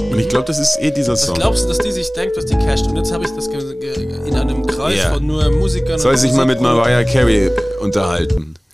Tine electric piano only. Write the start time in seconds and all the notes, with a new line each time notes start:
1.42 B3 D#4 F#4 A4
1.52 B4
2.50 A3 C#4 E4 G#5
4.31 B3 C4 D#4 A4
7.20 B3 C#4 F#4 G#4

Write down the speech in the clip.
Und ich glaube, das ist eh dieser Was Song. glaubst du, dass die sich denkt, was die casht? Und jetzt habe ich das in einem Kreis Ja. von nur Musikern Soll sich mal mit Mariah Carey äh, unterhalten.